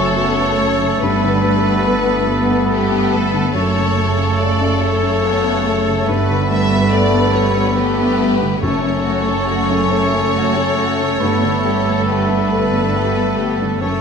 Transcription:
Already playing: F#1 F#2 C#3 F#3 A3 C#4 F#4 A4 C#5 C#6
0.15 B3 F#4 C#5
0.38 C#4
0.58 A3
0.80 C#3
1.00 G1 G2 G3 B3 B4 B5
1.24 D3
1.44 A3 B4
1.65 B3
1.85 B3 A4
2.06 B3
2.28 B3 A4
2.49 B3
2.70 G4 A4 B4
2.91 B3
3.12 A3 A4
3.33 D3
3.54 F#1 F#2 C#3 A3 A4 C#5 C#6
3.76 C#3
3.97 A3
4.18 C#4
4.39 A4 D5
4.61 C#4
4.81 A4 C#5
5.03 C#4
5.23 B3 A4
5.45 C#4
5.66 A3
5.87 C#3
6.08 G1 G2 G3 B3 B4 B5
6.29 D3
6.49 A3 E5
6.70 B3
6.92 A4 D5
7.13 B3
7.35 A4 C#5
7.57 B3
7.77 B3 G4 A4 B4
7.99 B3
8.20 A3
8.42 D3
8.62 F#1 F#2 A3 C#4 A4 C#5 C#6
8.84 C#3 C#4
9.05 A3 F#4
9.26 C#4 A4
9.48 F#4 A4
9.70 C#4
9.92 A3 A4
10.14 C#4
10.36 F#4
10.57 C#4 A4
10.78 A3 F#4
10.99 C#3 C#4
11.20 G1 G2 B3 B5
11.42 D3 D4
11.64 A3 G4
11.86 B3 A4
12.08 G4 A4 B4
12.29 B3 D4
12.51 B3 A4
12.72 B3 D4
12.94 G4 A4
13.16 B3 A4
13.38 A3 G4
13.60 D3 D4
13.81 F#1 F#2 A3 C#4 A4 C#5 C#6

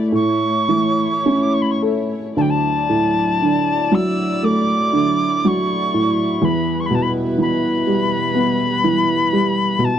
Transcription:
Already playing: A2 E3 A3 E4
0.10 A2 E4 C#5
0.15 C#6
0.69 E3
1.26 C#4
1.42 D6
1.54 C#6
1.62 B5
1.71 C#6
1.82 A4
2.36 D2 F#3 E4 D5 A5
2.41 G5
2.50 A5
2.89 A2
3.42 D3
3.92 F#3 E6
4.43 A3 D6
4.93 D3
5.45 F#3 C#6
5.94 A2
6.42 E2 G3 B4 B5
6.80 C#6
6.86 B5
6.91 B2
6.95 A5
7.02 B5
7.38 E3 B5
7.87 G3
8.35 B3
8.84 E3
9.33 G3
9.79 B2
9.85 A5

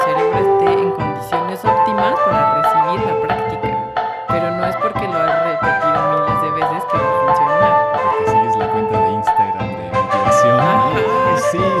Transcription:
Already playing: C5 C6
0.00 E4 C5 E5 G5, bombo rim
0.15 E4 A4 C5 G5 A5
0.32 G4 B4 D5 G5 A5 B5, bombo low
0.65 B4 D5 G5 B5, bombo rim, bombo low
0.81 B4 D5 B5
1.00 G4 B4 D5 G5 B5, bombo low
1.32 B4 D5 G5 B5, bombo rim
1.49 B4 D5 B5
1.65 E4 A4 C5 E5 A5 C6, bombo low
1.98 E4 A4 E5 A5, bombo rim, bombo low
2.14 E4 A4 D5 A5 D6
2.31 E4 A4 C5 E5 A5 E6, bombo low
2.64 E4 A4 E5 A5, bombo rim
2.80 E4 A4 C5 A5 C6
2.96 A4 C5 F5 A5, bombo low
3.29 A4 C5 F5, bombo rim, bombo low
3.45 C5 F5, bombo low
3.62 A4 C5 F5, bombo low
3.96 A4 C5 F5, bombo rim
4.12 C5 F5
4.28 E4 G4 C5 E5 C6 E6, bombo low
4.61 E4 C5 E5 C6, bombo rim, bombo low
4.77 E4 D5 E5 C6 D6
4.95 E4 G4 C5 E5 C6, bombo low
5.12 E5 E6
5.28 E4 C5 E5 C6 G6, bombo rim
5.34 E6
5.45 E4 E5 C6
5.62 G4 B4 D5 G5 B5 G6, bombo low
5.80 E5 E6
5.95 B4 D5 G5 B5 D6, bombo rim, bombo low
6.11 B4 D5 B5
6.27 G4 B4 D5 G5 B5, bombo low
6.60 B4 D5 G5 B5, bombo rim
6.77 B4 D5 B5
6.89 D5 D6
6.94 E4 A4 C5 E5 A5 D6, bombo low
7.01 C6
7.28 E4 A4 E5 A5, bombo rim, bombo low
7.44 E4 A4 D5 A5 D6
7.60 E4 A4 C5 E5 A5, bombo low
7.93 E4 A4 C5 E5 A5, bombo rim
7.97 C6
8.11 E4 A4 A5
8.27 E4 A4 C5 E5 A5, bombo low
8.59 E4 A4 E5 A5, bombo rim, bombo low
8.76 E4 A4 A5, bombo low
8.93 E4 A4 C5 E5 A5, bombo low
9.25 E4 A4 E5 A5, bombo rim
9.42 E4 A4 A5
9.59 E4 G4 C5 E5 G5, bombo low
9.91 E4 C5 E5 G5 C6, bombo low
10.08 E4 C5 D5 G5 D6
10.15 C5 C6
10.25 E4 G4 C5 D5 E5 G5 D6, bombo low
10.57 E4 C5 E5 G5 C6, bombo rim, bombo low
10.74 E4 C5 G5, bombo low
10.90 A4 C5 F5 A5, bombo low
11.09 C5 C6
11.24 A4 C5 F5, bombo low
11.41 C5 D5 F5 D6
11.57 A4 C5 F5 C6, bombo low

